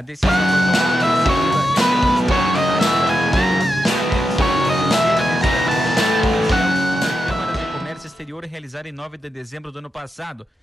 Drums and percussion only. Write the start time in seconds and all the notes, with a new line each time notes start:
0.23 kick, open hi-hat
0.48 open hi-hat
0.73 snare, open hi-hat, tambourine
0.88 snare
1.00 open hi-hat
1.25 kick, open hi-hat
1.52 open hi-hat
1.76 snare, open hi-hat, tambourine
2.03 kick, open hi-hat
2.28 kick, open hi-hat
2.55 open hi-hat
2.81 snare, open hi-hat, tambourine
2.95 snare
3.07 open hi-hat
3.33 kick, open hi-hat
3.61 open hi-hat
3.85 snare, open hi-hat, tambourine
4.12 kick, open hi-hat
4.38 kick, open hi-hat
4.65 open hi-hat
4.91 snare, open hi-hat, tambourine
5.05 snare
5.17 open hi-hat
5.44 kick, open hi-hat
5.71 open hi-hat
5.85 snare
5.97 snare, open hi-hat, tambourine
6.23 kick, open hi-hat
6.49 kick, open hi-hat
6.76 open hi-hat
7.02 snare, open hi-hat, tambourine
7.28 kick, open hi-hat
7.54 kick, snare
7.80 high tom
7.95 high tom
8.06 mid tom, tambourine
8.34 floor tom
8.47 floor tom